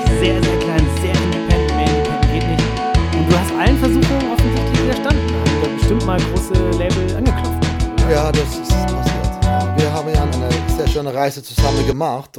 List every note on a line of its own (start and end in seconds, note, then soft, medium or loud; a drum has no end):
0.06 0.58 A1 medium
0.06 0.25 A2 medium
0.06 0.25 E3 medium
0.06 0.25 A3 medium
0.06 0.24 C#4 loud
0.06 0.23 E4 medium
0.06 kick loud
0.06 ride medium
0.24 0.42 A3 medium
0.24 0.43 C#4 medium
0.24 0.42 E4 medium
0.24 ride medium
0.42 0.60 A2 medium
0.42 0.61 E3 medium
0.42 0.60 A3 medium
0.42 0.60 C#4 medium
0.42 0.58 E4 medium
0.42 snare loud
0.42 ride medium
0.60 0.77 A3 medium
0.60 0.78 C#4 medium
0.60 0.78 E4 medium
0.60 ride medium
0.78 1.30 E2 medium
0.78 1.13 E3 medium
0.78 1.13 A3 medium
0.78 1.14 C#4 medium
0.78 1.14 E4 medium
0.78 kick loud
0.78 ride medium
0.96 ride medium
1.14 1.32 A2 medium
1.14 1.33 E3 medium
1.14 1.32 A3 medium
1.14 1.32 C#4 medium
1.14 1.30 E4 medium
1.14 snare loud
1.14 ride medium
1.31 1.50 A3 soft
1.31 1.51 C#4 medium
1.31 1.50 E4 medium
1.31 ride medium
1.50 2.02 D2 medium
1.50 1.68 D3 medium
1.50 1.69 A3 loud
1.50 1.69 B3 loud
1.50 1.68 F#4 loud
1.50 kick loud
1.50 ride medium
1.68 1.87 A3 soft
1.68 1.87 B3 medium
1.68 1.87 F#4 medium
1.68 ride medium
1.86 2.05 D3 medium
1.86 2.05 A3 medium
1.86 2.05 B3 medium
1.86 2.04 F#4 loud
1.86 snare loud
1.86 ride medium
2.05 2.22 A3 medium
2.05 2.23 B3 medium
2.05 2.23 F#4 medium
2.05 ride medium
2.23 2.74 A1 medium
2.23 2.57 D3 medium
2.23 2.58 A3 medium
2.23 2.59 B3 medium
2.23 2.59 F#4 medium
2.23 kick loud
2.23 ride medium
2.41 ride medium
2.59 2.77 D3 medium
2.59 2.77 A3 medium
2.59 2.76 B3 medium
2.59 2.75 F#4 medium
2.59 snare loud
2.59 ride medium
2.76 2.95 A3 medium
2.76 2.95 B3 medium
2.76 2.94 F#4 medium
2.76 ride medium
2.94 3.13 E2 medium
2.94 3.46 E2 medium
2.94 3.13 B2 medium
2.94 3.13 E3 medium
2.94 3.13 G#3 medium
2.94 3.12 B3 loud
2.94 3.11 E4 medium
2.94 kick loud
2.94 ride loud
3.12 3.31 E3 medium
3.12 3.31 G#3 medium
3.12 3.31 B3 medium
3.12 3.30 E4 medium
3.12 ride medium
3.30 3.49 E2 medium
3.30 3.49 B2 medium
3.30 3.49 E3 medium
3.30 3.49 G#3 medium
3.30 3.48 B3 medium
3.30 3.47 E4 loud
3.30 snare loud
3.30 ride medium
3.48 3.66 E3 medium
3.48 3.66 G#3 medium
3.48 3.67 B3 medium
3.48 3.66 E4 medium
3.48 ride medium
3.66 4.17 B1 medium
3.66 4.03 E3 medium
3.66 4.02 G#3 medium
3.66 4.03 B3 medium
3.66 4.04 E4 medium
3.66 kick loud
3.66 ride medium
3.85 ride medium
4.02 4.21 E2 medium
4.02 4.21 B2 medium
4.02 4.21 E3 medium
4.02 4.21 G#3 medium
4.02 4.20 B3 medium
4.02 4.19 E4 medium
4.02 snare loud
4.02 ride medium
4.20 4.38 E3 medium
4.20 4.39 G#3 medium
4.20 4.39 B3 medium
4.20 4.38 E4 medium
4.20 ride medium
4.39 4.90 A1 medium
4.39 4.56 A2 medium
4.39 4.57 E3 medium
4.39 4.57 A3 medium
4.39 4.57 C#4 medium
4.39 4.55 E4 loud
4.39 kick loud
4.39 ride medium
4.56 4.74 A3 soft
4.56 4.75 C#4 medium
4.56 4.74 E4 medium
4.56 ride medium
4.74 4.92 A2 medium
4.74 4.93 E3 medium
4.74 4.92 A3 medium
4.74 4.91 C#4 medium
4.74 4.90 E4 medium
4.74 snare loud
4.74 ride medium
4.92 5.09 A3 soft
4.92 5.10 C#4 medium
4.92 5.10 E4 medium
4.92 ride medium
5.10 5.61 E2 medium
5.10 5.45 E3 medium
5.10 5.45 A3 medium
5.10 5.45 C#4 medium
5.10 5.46 E4 medium
5.10 kick loud
5.10 ride medium
5.28 ride medium
5.46 5.64 A2 medium
5.46 5.64 E3 medium
5.46 5.64 A3 medium
5.46 5.64 C#4 medium
5.46 5.63 E4 medium
5.46 snare loud
5.46 ride medium
5.64 5.81 A3 medium
5.64 5.82 C#4 medium
5.64 5.82 E4 medium
5.64 ride medium
5.82 6.33 A1 medium
5.82 6.00 A2 medium
5.82 6.00 E3 medium
5.82 6.00 A3 medium
5.82 6.00 C#4 medium
5.82 5.98 E4 medium
5.82 kick loud
5.82 closed hi-hat medium
5.99 6.17 A3 soft
5.99 6.17 C#4 soft
5.99 6.18 E4 medium
5.99 closed hi-hat medium
6.17 6.36 E3 medium
6.17 6.36 A3 medium
6.17 6.36 C#4 medium
6.17 6.35 E4 medium
6.17 snare medium
6.17 closed hi-hat medium
6.36 6.53 A3 soft
6.36 6.54 C#4 soft
6.36 6.54 E4 medium
6.36 kick medium
6.36 closed hi-hat soft
6.54 6.85 G#1 medium
6.54 6.72 A2 medium
6.54 6.72 E3 medium
6.54 6.72 A3 medium
6.54 6.72 C#4 medium
6.54 6.71 E4 medium
6.54 kick medium
6.54 closed hi-hat medium
6.72 7.26 A3 soft
6.72 7.26 C#4 soft
6.72 7.26 E4 medium
6.72 closed hi-hat soft
6.90 7.21 F#1 medium
6.90 snare loud
6.90 closed hi-hat medium
7.08 closed hi-hat medium
7.25 7.77 E1 medium
7.25 7.44 E2 medium
7.25 7.44 B2 medium
7.25 7.44 E3 medium
7.25 7.44 G#3 medium
7.25 7.44 B3 medium
7.25 7.43 E4 medium
7.25 kick loud
7.25 closed hi-hat medium
7.44 7.62 E3 soft
7.44 7.62 G#3 soft
7.44 7.63 B3 soft
7.44 7.62 E4 soft
7.44 closed hi-hat medium
7.62 7.81 E3 medium
7.62 7.81 G#3 medium
7.62 7.80 B3 medium
7.62 7.79 E4 medium
7.62 snare medium
7.62 closed hi-hat medium
7.80 7.98 E3 soft
7.80 7.98 G#3 soft
7.80 7.98 B3 soft
7.80 7.99 E4 soft
7.80 kick medium
7.80 closed hi-hat medium
7.98 8.50 B1 medium
7.98 8.17 E2 medium
7.98 8.17 B2 medium
7.98 8.17 E3 medium
7.98 8.17 G#3 medium
7.98 8.16 B3 medium
7.98 8.16 E4 medium
7.98 kick loud
7.98 closed hi-hat medium
8.17 8.53 E3 soft
8.17 8.52 G#3 soft
8.17 8.53 B3 soft
8.17 8.51 E4 medium
8.17 closed hi-hat medium
8.34 snare loud
8.34 closed hi-hat medium
8.52 8.70 E3 soft
8.52 8.70 G#3 soft
8.52 8.70 B3 soft
8.52 8.71 E4 soft
8.52 closed hi-hat medium
8.70 9.21 B1 medium
8.70 8.88 B2 medium
8.70 8.88 F#3 medium
8.70 8.89 B3 medium
8.70 8.88 D4 medium
8.70 8.87 F#4 medium
8.70 kick medium
8.70 closed hi-hat medium
8.88 9.06 B3 soft
8.88 9.07 D4 medium
8.88 9.06 F#4 medium
8.88 closed hi-hat medium
9.06 9.42 F#3 medium
9.06 9.43 B3 medium
9.06 9.43 D4 medium
9.06 9.43 F#4 medium
9.06 snare loud
9.06 closed hi-hat medium
9.24 kick medium
9.24 closed hi-hat medium
9.42 9.93 F#2 medium
9.42 9.61 B2 medium
9.42 9.61 F#3 medium
9.42 9.61 B3 medium
9.42 9.61 D4 medium
9.42 9.60 F#4 loud
9.42 kick medium
9.42 closed hi-hat medium
9.60 9.98 B3 soft
9.60 9.97 D4 soft
9.60 9.96 F#4 medium
9.60 closed hi-hat medium
9.78 snare loud
9.78 closed hi-hat medium
9.97 10.15 B3 soft
9.97 10.16 D4 soft
9.97 10.15 F#4 soft
9.97 closed hi-hat medium
10.14 10.66 E2 medium
10.14 10.33 E2 medium
10.14 10.33 B2 medium
10.14 10.33 E3 medium
10.14 10.33 G#3 medium
10.14 10.32 B3 medium
10.14 10.31 E4 medium
10.14 kick loud
10.14 closed hi-hat medium
10.32 10.49 E3 soft
10.32 10.50 G#3 soft
10.32 10.50 B3 medium
10.32 10.51 E4 soft
10.32 closed hi-hat medium
10.50 10.69 E3 medium
10.50 10.68 G#3 medium
10.50 10.68 B3 medium
10.50 10.67 E4 medium
10.50 snare medium
10.50 closed hi-hat medium
10.69 10.88 E3 soft
10.69 10.87 G#3 soft
10.69 10.87 B3 soft
10.69 10.87 E4 soft
10.69 kick medium
10.69 closed hi-hat medium
10.86 kick medium
10.86 crash medium
11.57 11.93 A1 medium
11.57 11.76 A2 medium
11.57 11.76 E3 medium
11.57 11.77 A3 medium
11.57 11.76 C#4 medium
11.57 11.74 E4 medium
11.57 kick loud
11.57 crash loud
11.75 11.93 A3 soft
11.75 11.93 C#4 medium
11.75 11.93 E4 medium
11.75 closed hi-hat medium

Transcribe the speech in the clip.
sehr, sehr klein, sehr independent, mehr independent geht nicht. Und du hast allen Versuchungen offensichtlich widerstanden. Da haben wir bestimmt mal große Label angeklopft bei dir, oder? Ja, das ist passiert. Ja. Wir haben ja eine sehr schöne Reise zusammen gemacht